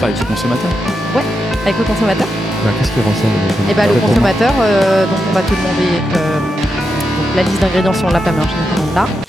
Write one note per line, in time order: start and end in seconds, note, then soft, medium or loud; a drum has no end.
0.00 0.19 G#1 medium
0.00 0.18 C3 medium
0.00 0.19 G3 medium
0.00 0.23 C4 medium
0.00 0.54 C4 medium
0.00 0.86 E4 medium
0.00 0.20 G4 medium
0.19 0.52 A1 medium
0.19 1.84 A2 medium
0.19 1.83 A2 medium
0.19 1.84 E3 medium
0.19 0.83 C5 loud
0.19 kick loud
0.19 open hi-hat medium
0.24 1.85 A3 medium
0.54 0.85 A1 medium
0.54 1.19 A3 medium
0.54 open hi-hat medium
0.71 kick medium
0.85 1.17 A1 medium
0.85 1.50 C4 medium
0.85 1.51 D5 loud
0.85 snare loud
0.85 open hi-hat medium
1.19 1.50 A1 medium
1.19 2.17 A3 medium
1.19 open hi-hat medium
1.51 1.84 A1 loud
1.51 2.81 A2 medium
1.51 2.82 E3 medium
1.51 2.50 C4 medium
1.51 4.77 C5 medium
1.51 kick loud
1.51 open hi-hat medium
1.55 2.85 A3 medium
1.85 2.17 A1 medium
1.85 2.17 A2 medium
1.85 2.17 E3 medium
1.85 2.21 A3 medium
1.85 3.50 E4 medium
1.85 kick medium
1.85 open hi-hat soft
2.17 2.49 A1 medium
2.17 2.81 A2 medium
2.17 2.83 E3 medium
2.17 3.17 A3 medium
2.17 snare loud
2.17 open hi-hat medium
2.21 2.86 A3 medium
2.50 2.82 A1 medium
2.50 3.50 C4 medium
2.50 open hi-hat soft
2.83 3.15 A1 medium
2.83 4.46 A2 medium
2.83 4.48 A2 medium
2.83 4.47 E3 medium
2.83 4.45 A3 medium
2.83 kick loud
2.83 open hi-hat medium
3.17 3.48 A1 medium
3.17 3.82 A3 medium
3.17 open hi-hat medium
3.50 3.81 A1 medium
3.50 4.17 C4 medium
3.50 snare loud
3.50 open hi-hat medium
3.82 4.13 A1 medium
3.82 4.80 A3 medium
3.82 open hi-hat medium
4.14 4.47 A1 medium
4.14 5.44 A2 medium
4.14 5.45 E3 medium
4.14 5.46 A3 medium
4.14 kick loud
4.14 open hi-hat medium
4.18 5.13 C4 medium
4.46 4.80 A1 medium
4.46 4.80 E3 medium
4.46 4.78 A3 medium
4.46 5.48 E4 medium
4.46 kick medium
4.46 open hi-hat medium
4.51 4.78 A2 medium
4.79 5.12 A1 medium
4.79 5.44 A2 medium
4.79 5.45 E3 medium
4.79 5.47 A3 medium
4.79 5.46 A3 medium
4.79 snare loud
4.79 open hi-hat medium
4.85 5.45 E4 medium
4.85 5.47 E5 loud
5.14 5.46 A1 medium
5.14 5.47 C4 medium
5.14 snare medium
5.32 snare medium
5.45 5.63 D1 medium
5.45 5.62 D2 loud
5.45 5.62 D3 medium
5.45 6.10 D4 medium
5.45 kick loud
5.45 crash loud
5.51 6.12 D5 loud
5.63 5.94 E1 medium
5.63 5.95 E2 medium
5.63 5.96 E3 loud
5.96 6.12 D1 medium
5.96 6.12 D2 medium
6.13 6.43 D1 medium
6.13 6.39 D2 medium
6.13 6.75 D4 medium
6.13 6.75 D5 medium
6.13 snare loud
6.13 open hi-hat medium
6.58 7.58 D2 medium
6.58 7.58 D3 medium
6.62 7.57 D1 loud
6.62 7.60 D2 medium
6.62 7.61 D3 medium
6.62 kick loud
6.62 snare soft
6.78 7.40 B3 medium
6.78 7.40 B4 medium
6.78 open hi-hat medium
7.46 snare loud
7.46 open hi-hat medium
7.61 7.76 F1 medium
7.61 7.76 F2 medium
7.61 7.77 F3 loud
7.61 kick loud
7.77 7.93 D1 medium
7.77 7.93 D2 medium
7.77 8.07 A3 medium
7.77 8.06 A4 loud
7.94 8.09 D1 medium
7.94 8.09 D2 medium
8.07 8.25 D1 medium
8.07 8.24 D2 medium
8.07 9.04 A3 medium
8.07 8.75 A4 loud
8.07 kick medium
8.11 open hi-hat medium
8.26 8.42 D1 medium
8.26 8.42 D2 medium
8.42 8.74 C2 medium
8.42 8.74 C3 medium
8.42 8.75 C4 loud
8.42 kick loud
8.75 9.07 D1 medium
8.75 9.02 D2 medium
8.75 9.03 G4 loud
8.75 snare loud
8.75 open hi-hat medium
9.08 9.24 D1 medium
9.08 9.24 D2 medium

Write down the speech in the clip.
pas avec le consommateur. avec le consommateur Bah, Qu'est-ce qui renseigne le consommateur Eh ben, le consommateur, euh, donc on va te demander euh, donc la liste d'ingrédients si on l'a pas, mais en général on l'a.